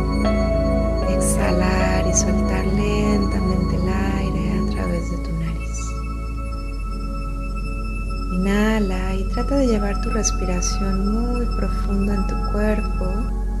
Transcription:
Already playing: E2 D#3 G#3 C#4 F#4 B4 C#6
0.25 E5
1.02 C#5
1.41 D#5
1.80 E5
4.89 E6

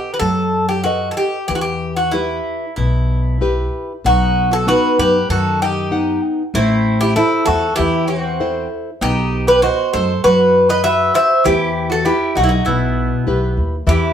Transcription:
Already playing: G4
0.14 B4
0.19 F#2 F#3 A4
0.69 G4
0.84 F#4 A4 B4 D#5
1.11 A4
1.17 G4
1.48 E2 E3 G4
1.55 F#4
1.61 G4
1.96 F#4
2.11 E4 G4 B4
2.76 B1 B2 E4
3.41 E4 G4 B4
4.04 B1 B2 D#4 F#4
4.51 F#4 A4
4.67 B3 D#4 F#4 B4 F#5
4.98 F#2 G4 B4
5.29 F#2 D#3 F#4 A4
5.62 D#4 G4
5.91 B3 D#4 F#5
6.54 A1 A3 C4 E4
7.01 E4 G4
7.16 E4 A4 C5
7.45 E2 F#4 A4
7.76 E2 E3 E4 G4
8.07 C4 F#4
8.40 E4 A4 C5
9.01 B1 B3 D#4 G4
9.47 G4 B4
9.62 F#4 C5 D#5
9.93 F#2 A4 C5
10.24 F#2 F#3 F#4 B4
10.69 B4 D#5
10.84 F#4 B4 E5 F#5
11.14 C5 E5
11.44 E2 E3 E4 G4
11.90 F#4 A4
12.05 E4 G4 B4
12.35 B1 D#4 F#4
12.42 C4 E4
12.47 D#4 F#4
12.65 B1 B2 B3 E4
13.27 B1 E4 G4 B4
13.57 D#2
13.87 E2 E3 E4 G4

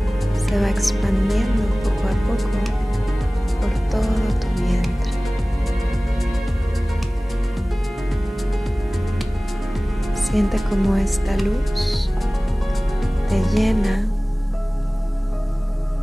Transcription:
Already playing: G#3 D#4 G#4 A#4 C5
0.07 C5, shaker
0.20 G#2 G#4, shaker
0.34 D#4, shaker
0.48 G#3, finger snap, kick, shaker
0.62 C5, shaker
0.68 C5
0.75 G#4, shaker
0.89 C5, shaker
1.03 G#1 G#4, kick, shaker
1.16 D#4, shaker
1.29 G#3, shaker
1.43 C5, shaker
1.57 G#4, kick, shaker
1.71 C5, shaker
1.84 G#4, shaker
1.98 D#4, shaker
2.12 G#3, kick, shaker
2.25 C5, shaker
2.39 G#3, shaker
2.52 D#5, shaker
2.66 G#3, finger snap, kick, shaker
2.80 G#3, shaker
2.93 G#2 G#3, shaker
3.07 F#1 D#4, shaker
3.20 A#1 A#3, kick, shaker
3.35 A#4, shaker
3.48 F4, shaker
3.62 A#4, shaker
3.75 F4, kick, shaker
3.89 C#4, shaker
4.03 A#3, shaker
4.16 A#4, shaker
4.30 G#1 F4, kick, shaker
4.43 A#4, shaker
4.57 F1 F4, shaker
4.71 C#4, shaker
4.84 A#3, finger snap, kick, shaker
4.98 A#4, shaker
5.12 F4, shaker
5.17 C#5
5.25 A#4, shaker
5.39 A#1 F4, kick, shaker
5.52 C#4, shaker
5.66 A#3, shaker
5.80 A#4, shaker
5.93 F4, kick, shaker
6.07 A#4, shaker
6.20 F4, shaker
6.34 C#4, shaker
6.48 D#2 A#3, kick, shaker
6.61 A#4, shaker
6.75 F4, shaker
6.89 A#4, shaker
7.02 F4, finger snap, kick, shaker
7.16 C#4, shaker
7.29 F1 A#3, shaker
7.43 A#4, shaker
7.57 F1 F3 F4, kick, shaker
7.71 G#4, shaker
7.84 F4, shaker
7.93 C4 G#4
7.98 D#4, shaker
8.11 G#3, kick, shaker
8.25 G#4, shaker
8.39 F4, shaker
8.52 G#4, shaker
8.66 D#1 F4, kick, shaker
8.80 D#4, shaker
8.93 F2 G#3, shaker
9.07 G#4, shaker
9.20 F4, finger snap, kick, shaker
9.34 G#4, shaker
9.48 F4, shaker
9.61 D#4, shaker
9.75 F1 G#3, kick, shaker
9.89 G#4, shaker
10.02 F4, shaker
10.16 G#4, shaker
10.30 F4, kick, shaker
10.43 D#4, shaker
10.57 G#3, shaker
10.70 G#4, shaker
10.84 A#1 F4, kick, shaker
10.97 G#4, shaker
11.11 F4, shaker
11.25 D#4, shaker
11.38 G#1 G#3, finger snap, kick, shaker
11.52 G#4, shaker
11.66 F4, shaker
11.79 F2 G#4, shaker
11.93 F#1 F#3 A#4, kick, shaker
12.07 F#4, shaker
12.20 A#3, shaker
12.34 C#5, shaker
12.47 A#4, kick, shaker
12.53 A#4
12.61 C#5, shaker
12.66 C#4
12.74 A#4, shaker
12.88 F#4, shaker
13.02 C#2 A#3, kick, shaker
13.15 C#5, shaker
13.29 F#2 A#4, shaker
13.43 C#5, shaker
13.56 A#4, finger snap, kick, shaker
13.70 F#4, shaker
13.84 A#3, shaker

